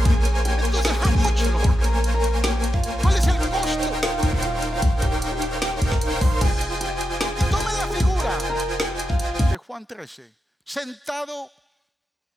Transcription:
<<
  \new Staff \with { instrumentName = "Digital synth lead" } { \time 4/4 \key bes \dorian \tempo 4 = 151 aes''2~ aes''8 aes''16 aes''4~ aes''16 | aes''2.~ aes''8 aes''16 r16 | g''2~ g''8 g''16 g''4~ g''16 | g''2~ g''8 g''4 c'''8 |
aes''2~ aes''8 aes''16 aes''4~ aes''16 | aes''2.~ aes''8 aes''16 r16 | }
  \new Staff \with { instrumentName = "Grand piano" } { \time 4/4 \key bes \dorian <aes' aes''>4 <g' g''>4 <aes' aes''>4 <aes' aes''>8. <aes' aes''>16~ | <aes' aes''>8 <bes' bes''>8. <bes' bes''>8. <g' g''>8. <f' f''>8. <f' f''>8 | <f' f''>4 <ees' ees''>4 <f' f''>4 <f' f''>8. <f' f''>16~ | <f' f''>8 <g' g''>8. <g' g''>8. <g' g''>8. <bes' bes''>8. <c'' c'''>8 |
<aes' aes''>4 <g' g''>4 <aes' aes''>4 <aes' aes''>8. <aes' aes''>16~ | <aes' aes''>8 <bes' bes''>8. <bes' bes''>8. <g' g''>8. <f' f''>8. <f' f''>8 | }
  \new Staff \with { instrumentName = "Supersaw synth" } { \time 4/4 \key bes \dorian <bes bes' c'' des'' aes''>2~ <bes bes' c'' des'' aes''>8 <bes bes' c'' des'' aes''>16 <bes bes' c'' des'' aes''>4~ <bes bes' c'' des'' aes''>16 | <bes bes' c'' des'' aes''>2.~ <bes bes' c'' des'' aes''>8 <bes bes' c'' des'' aes''>16 r16 | <ees' bes' c'' des'' f'' g''>2~ <ees' bes' c'' des'' f'' g''>8 <ees' bes' c'' des'' f'' g''>16 <ees' bes' c'' des'' f'' g''>4~ <ees' bes' c'' des'' f'' g''>16 | <ees' bes' c'' des'' f'' g''>2~ <ees' bes' c'' des'' f'' g''>8 <ees' bes' c'' des'' f'' g''>4 <ees' des''>8 |
<f' c'' ees'' g'' aes''>2~ <f' c'' ees'' g'' aes''>8 <f' c'' ees'' g'' aes''>16 <f' c'' ees'' g'' aes''>4~ <f' c'' ees'' g'' aes''>16 | <f' c'' ees'' g'' aes''>2.~ <f' c'' ees'' g'' aes''>8 <f' c'' ees'' g'' aes''>16 r16 | }
  \new Staff \with { instrumentName = "808-style bass" } { \clef bass \time 4/4 \key bes \dorian bes,,2~ bes,,8 bes,,16 bes,,4~ bes,,16 | bes,,2.~ bes,,8 bes,,8 | ees,,2~ ees,,8 ees,,16 ees,,4~ ees,,16 | ees,,2~ ees,,8 ees,,4 ees,,8 |
f,,2~ f,,8 f,,16 f,,4~ f,,16 | f,,2.~ f,,8 f,8 | }
  \new DrumStaff \with { instrumentName = "Drums" } \drummode { \time 4/4 <hh bd>8 hh8 hh8 hh8 <hh sn>8 hh8 hh8 hh8 | <hh bd>8 hh8 hh8 hh8 <hh sn>8 hh16 bd16 hh8 <hh bd>8 | <hh bd>8 hh8 hh8 hh8 <hh sn>8 hh8 hh8 hh8 | <hh bd>8 <hh bd>8 hh8 hh8 <hh sn>8 hh16 <bd sn>16 hh8 <hho bd>8 |
<cymc hh bd>8 hh8 hh8 hh8 <hh sn>8 hh8 hh8 hh8 | <hh bd>8 hh8 hh8 hh8 <hh sn>8 hh16 bd16 hh8 <hh bd>8 | }
>>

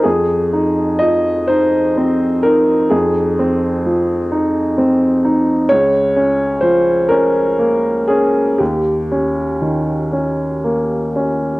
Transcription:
\new Staff \with { instrumentName = "Upright piano" } { \time 6/8 \key f \minor \tempo 4. = 42 << { aes'4 ees''8 c''4 bes'8 | aes'2~ aes'8 r8 | des''4 c''8 bes'4 aes'8 | g'2~ g'8 r8 | } \\ { f,8 ees'8 f8 ees'8 c'8 ees'8 | f,8 c'8 f8 ees'8 c'8 ees'8 | des,8 des'8 f8 des'8 bes8 des'8 | ees,8 des'8 ees8 des'8 bes8 des'8 | } >> }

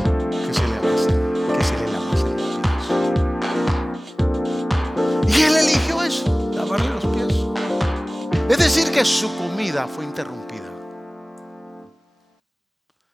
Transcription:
<<
  \new Staff \with { instrumentName = "Electric grand piano" } { \time 4/4 \key f \major \tempo 4 = 116 <f a c' d' a'>4. <f a c' d' a'>4~ <f a c' d' a'>16 <f a c' d' d''>4~ <f a c' d' d''>16 | <f bes c' d' g'>4. <f bes c' d' g'>4~ <f bes c' d' g'>16 <f bes c' d' bes'>8. r8 | <f bes c' d' a'>4. <f bes c' d' a'>4~ <f bes c' d' a'>16 <f bes c' d' c''>4~ <f bes c' d' c''>16 | <g bes d' f' a'>4. <g bes d' f' a'>4~ <g bes d' f' a'>16 <g bes d' f' c''>4~ <g bes d' f' c''>16 |
<f a c' d' a'>16 r16 <f a c' d' a'>2.~ <f a c' d' a'>8~ | <f a c' d' a'>1 | }
  \new DrumStaff \with { instrumentName = "Drums" } \drummode { \time 4/4 <hh bd>16 hh16 hho16 hh16 <hc hh bd>16 hh16 hho16 hh16 <hh bd>8 hho16 hh16 <hc hh bd>8 hho16 hho16 | <hh bd>16 hh16 hho16 hh16 <hc hh bd>16 hh16 hho16 hh16 <hh bd>8 <hc hho>16 hho16 <hc bd>8 hho16 hh16 | <hh bd>16 hh16 hho16 hh16 <hc hh bd>16 hh16 hho16 hh16 <hh bd>8 hho16 hh16 <hc hh bd>8 hho16 hho16 | <hh bd>16 hh16 hho16 hh16 <hc hh bd>16 hh16 <hho bd>16 hh16 <hh bd>16 hh16 <hc hho>16 hho16 <hc hh bd>16 hh16 hho16 hh16 |
<bd sn>8 <cymc bd>8 r4 r4 r4 | r4 r4 r4 r4 | }
>>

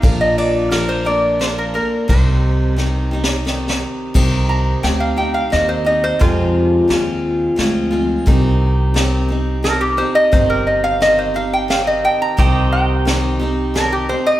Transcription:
<<
  \new Staff \with { instrumentName = "Resonator guitar played with a steel bar" } { \time 3/4 \key c \minor \tempo 4 = 88 f''16 ees''16 d''8 bes'16 c''16 d''8 c''16 bes'16 bes'8 | c''2 r4 | r8 bes''8 g''16 f''16 g''16 f''16 ees''16 c''16 ees''16 c''16 | f'2. |
r2 bes'16 g'16 c''16 ees''16 | c''16 bes'16 ees''16 f''16 ees''16 c''16 f''16 g''16 f''16 ees''16 g''16 bes''16 | g''8 g''8 r4 bes'16 g'16 c''16 ees''16 | }
  \new Staff \with { instrumentName = "Pedal steel guitar" } { \time 3/4 \key c \minor r2. | r2. | r2. | r2. |
r2. | r2. | <g' c'' ees''>2. | }
  \new Staff \with { instrumentName = "Steel-string acoustic guitar" } { \time 3/4 \key c \minor <bes, f bes d' bes'>4 <f bes d' bes'>8 <bes d' bes'>8 <f bes d' bes'>8 <bes d' bes'>8 | <c ees c' ees' g'>4 <ees c' ees' g'>8 <c' ees' g'>8 <ees c' ees' g'>4 | <c ees c' ees' g'>4 <c' ees' g'>8 <c' ees' g'>8 <ees c' ees' g'>8 <c' ees' g'>8 | <f, c f aes c' f'>4 <f aes c' f'>4 <f aes c' f'>8 <f aes c' f'>8 |
<c ees c' ees' g'>4 <ees c' ees' g'>8 <c' ees' g'>8 <ees c' ees' g'>8 <c' ees' g'>8 | <c ees c' ees' g'>4 <ees c' ees' g'>8 <c' ees' g'>8 <ees c' ees' g'>4 | <c ees c' ees' g'>4 <ees c' ees' g'>8 <c' ees' g'>8 <ees c' ees' g'>8 <c' ees' g'>8 | }
  \new Staff \with { instrumentName = "Upright bass" } { \clef bass \time 3/4 \key c \minor bes,,2. | c,2. | c,4 d,4 ees,4 | f,4 ees,4 d,4 |
c,2. | g,,2. | c,2. | }
  \new DrumStaff \with { instrumentName = "Drums" } \drummode { \time 3/4 <bd cymr>8 cymr8 <cymr sn>4 <cymr sn>4 | <bd cymr>4 \tuplet 3/2 { sn8 r8 sn8 sn8 sn8 r8 } | <cymc bd>4 <hh sn>4 <hh sn>4 | <hh bd>4 <hh sn>4 <hh sn>4 |
<hh bd>4 <hh sn>4 <hh sn>4 | <hh bd>4 <hh sn>4 <hh sn>4 | <hh bd>4 <hh sn>4 <hh sn>4 | }
>>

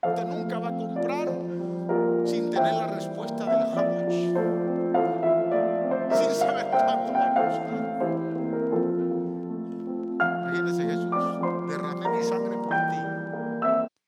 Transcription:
<<
  \new Staff \with { instrumentName = "Grand piano" } { \time 2/4 \key f \major \tempo 4 = 97 << { f''4. d''8 | c''4 bes'4 | g''4. e''8 | d''4 c''4 |
f''8 e''8 \tuplet 3/2 { d''4 c''8 } | e''8 f''8 \tuplet 3/2 { g''4 g''8 } | f''4 c''8. bes'16 | a'4 r4 |
f'''4. d'''8 | c'''4 bes''4 | g'''4. e'''8 | } \\ { <a' c''>4. r8 | r4 <f' g'>4 | <c'' e''>4. r8 | r4 <f' a'>4 |
<a' c''>8 r4. | <bes' c''>8 r8 <c'' e''>8 r8 | <a' c''>4 <e' g'>8. r16 | <c' f'>4 r4 |
f''4. d''8 | c''4 bes'4 | g''4. e''8 | } >> }
  \new Staff \with { instrumentName = "Grand piano" } { \time 2/4 \key f \major f,8 a8 c'8 f'8 | f,8 g8 bes8 d'8 | e,8 g8 bes8 c'8 | f,8 f8 a8 c'8 |
a,,8 f8 a8 c'8 | g,,8 g8 bes8 c'8 | a,,8 <a c'>8 e,8 <bes c'>8 | f,8 f8 a8 c'8 |
f,8 f8 a8 c'8 | f,8 g8 bes8 g8 | e,8 g8 bes8 c'8 | }
>>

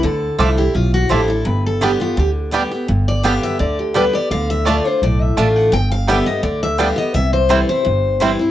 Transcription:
<<
  \new Staff \with { instrumentName = "Steel-string acoustic guitar" } { \time 4/4 \key g \mixolydian \tempo 4 = 169 a'4. g'8 f'8 fis'8 g'8 a'8 | b'8 a'8 g'8 f'8 g'8 r4. | r8 d''8 f''8 e''8 d''8 g'8 b'8 d''8 | f''8 e''8 d''8 c''8 d''8 e''8 f''8 fis''8 |
g''8 f''8 e''8 ees''8 d''8 e''8 f''8 ees''8 | e''8 c''8 a'8 c''4. r4 | }
  \new Staff \with { instrumentName = "Mandolin" } { \time 4/4 \key g \mixolydian r4 <f' a' e'' d'''>16 r4. r16 <f' a' e'' d'''>16 r8. | r4 <b g' d'' g''>16 r4. r16 <b g' d'' g''>16 r8. | r4 <b g' d'' g''>16 r4. r16 <b g' d'' g''>16 r8. | r4 <a f' d'' a''>16 r4. r16 <a f' d'' a''>16 r8. |
r4 <b g' d'' g''>16 r4. r16 <b g' d'' g''>16 r8. | r4 <c' e' c'' g''>16 r4. r16 <c' e' c'' g''>16 r8. | }
  \new Staff \with { instrumentName = "Five-string banjo" } { \time 4/4 \key g \mixolydian r4 <a d'>8 r4. <a d'>8 r8 | r4 <g b d'>8 r4. <g b d'>8 r8 | r4 <g b d'>8 r4. <g b d'>8 r8 | r4 <a d'>8 r4. <a d'>8 r8 |
r4 <g b d'>8 r4. <g b d'>8 r8 | r4 <g c' e'>8 r4. <g c' e'>8 r8 | }
  \new Staff \with { instrumentName = "Steel-string acoustic guitar" } { \time 4/4 \key g \mixolydian << { r4 <f a d' e'>8 <d' e'>8 r4 <f a d' e'>8 <d' e'>8 | r4 <d g b g'>8 <b g'>8 r4 <d g b g'>8 <b g'>8 | r4 <d g b g'>4 r4 <d g b g'>8 <b g'>8 | r4 <d a d' f'>8 <d' f'>8 r4 <d a d' f'>4 |
r4 <d g b g'>8 <b g'>8 r4 <d g b g'>8 <b g'>8 | r4 <e g c' e'>8 <c' e'>8 r4 <e g c' e'>8 <c' e'>8 | } \\ { d2 a,2 | g,2 d2 | g,2 d2 | d2 a,2 |
g,2 d2 | c2 g,2 | } >> }
  \new Staff \with { instrumentName = "Upright bass" } { \clef bass \time 4/4 \key g \mixolydian d,4 c,4 b,,4 a,,4 | g,,2 d,2 | g,,2 d,2 | d,2 b,,4 a,,4 |
g,,2 d,2 | c,2 g,,2 | }
>>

